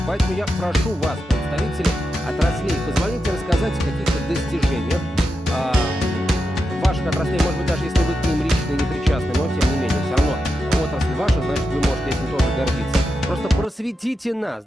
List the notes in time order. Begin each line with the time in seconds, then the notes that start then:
Already playing: B1
0.07 A3 D4 A4
0.20 F#2 B2 F#3 A3 D4 A4, kick, floor tom, tambourine
0.33 A3 D4 A4
0.47 F#3 A3 D4 A4, floor tom, tambourine
0.75 kick, snare, floor tom, tambourine
1.02 F#3 A3 D4 A4, floor tom, tambourine
1.17 A3 D4 A4
1.30 D2 D3 E3 A3 D4 E4 F#4 D5, kick, floor tom
1.58 E3 A3 D4 F#4, floor tom
1.86 D2 D3 E3 A3 D4 E4 F#4 D5, kick, snare, clap, floor tom, tambourine
2.13 E3 A3 D4 F#4, floor tom, tambourine
2.28 A3 D4 F#4
2.41 A1 D3 E3 A3 D4 E4 F#4 E5, kick, floor tom, tambourine
2.56 A3 D4 F#4
2.68 E3 A3 D4 E4 F#4 D5, floor tom, tambourine
2.96 A3 E4 F#4 D5, kick, snare, clap, floor tom, tambourine
3.24 E3 A3 D4 F#4, floor tom, tambourine
3.38 A3 D4 F#4
3.52 C#2 C#3 E3 A3 C#4 E4 A4 C#5, kick, floor tom, tambourine
3.80 E3 A3 C#4 A4, floor tom, tambourine
4.07 C#2 C#3 E3 A3 C#4 E4 A4 C#5, kick, snare, clap, floor tom, tambourine
4.34 E3 A3 C#4 A4, floor tom, tambourine
4.48 A3 C#4 A4
4.62 E2 C#3 E3 A3 C#4 E4 A4 C#5, kick, floor tom, tambourine
4.76 A3 C#4 A4
4.90 E3 A3 C#4 E4 A4 C#5, floor tom, tambourine
5.18 A3 C#4 E4 A4 B4, kick, snare, clap, floor tom, tambourine
5.46 E3 A3 C#4 A4, floor tom, tambourine
5.59 A3 C#4 A4
5.73 F#1 F#2 C#3 F#3 A3 C#4 F#4 A4 C#5, kick, floor tom, crash, tambourine
6.01 F#3 A3 C#4 F#4, floor tom, tambourine
6.14 F#3 A3 C#4 F#4
6.28 F#2 C#3 F#3 A3 C#4 F#4 A4 C#5, kick, snare, clap, floor tom, tambourine
6.55 F#3 A3 C#4 F#4, floor tom
6.70 F#3 A3 C#4 F#4
6.84 C#2 F#3 A3 C#4 A4 C#5, kick, floor tom
6.97 F#3 A3 C#4 F#4
7.12 C#2 F#3 A3 C#4 A4 C#5, floor tom, tambourine
7.24 F#3 A3 C#4 F#4
7.39 F#2 C#3 F#3 A3 C#4 F#4 A4 C#5, kick, snare, clap, floor tom, tambourine
7.66 F#3 A3 C#4 F#4, floor tom, tambourine
7.80 F#3 A3 C#4 F#4
7.95 B1 B2 F#3 A3 B3 D4 F#4 A4 D5, kick, floor tom, tambourine
8.22 F#3 A3 D4 F#4, floor tom, tambourine
8.37 A3 D4 F#4
8.50 B2 F#3 A3 B3 D4 F#4 A4 D5, kick, snare, clap, floor tom, tambourine
8.78 F#3 A3 D4 F#4, floor tom
8.92 A3 D4 F#4
9.06 F#2 F#3 B3 D4 A4 D5, kick, floor tom
9.19 A3 D4 F#4
9.34 F#2 F#3 B3 D4 A4 D5 A5, floor tom, tambourine
9.48 A3 D4 F#4 F#5
9.61 B2 F#3 A3 B3 D4 F#4 A4 D5 E5, kick, snare, clap, floor tom, tambourine
9.89 F#3 A3 D4 F#4 D5, floor tom, tambourine
10.03 A3 D4 F#4
10.17 D2 D3 E3 F#3 A3 D4 E4 F#4 A4 E5, kick, floor tom, tambourine
10.45 E3 A3 D4 F#4, floor tom, tambourine
10.59 A3 D4 F#4
10.73 D3 E3 F#3 A3 D4 E4 F#4 A4 E5, kick, snare, clap, floor tom, tambourine
11.00 E3 A3 D4 F#4, floor tom
11.14 A3 D4 F#4
11.28 A1 F#3 D4 E4 A4 E5, kick, floor tom
11.41 A3 D4 F#4
11.56 A1 F#3 D4 E4 A4 E5, floor tom, tambourine
11.70 A3 D4 F#4
11.83 D3 E3 F#3 A3 D4 E4 F#4 A4 E5, kick, snare, clap, floor tom, tambourine
12.11 E3 A3 D4 F#4, floor tom, tambourine
12.26 A3 D4 F#4
12.39 C#2 C#3 E3 A3 C#4 E4 A4 C#5 E5, kick, floor tom, tambourine
12.67 E3 A3 C#4 A4, floor tom, tambourine
12.81 A3 C#4 A4
12.94 C#3 E3 A3 C#4 E4 A4 C#5 E5, kick, snare, clap, floor tom, tambourine
13.22 E3 A3 C#4 A4 A5, floor tom
13.38 A3 C#4 A4
13.51 E2 A3 C#4 E4 C#5 E5 F#5, kick, floor tom, tambourine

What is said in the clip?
Поэтому я прошу вас, представители отраслей, позвоните рассказать о каких-то достижениях а, м, ваших отраслей. Может быть, даже если вы к ним лично и не причастны, но тем не менее, все равно отрасль ваша, значит, вы можете этим тоже гордиться. Просто просветите нас.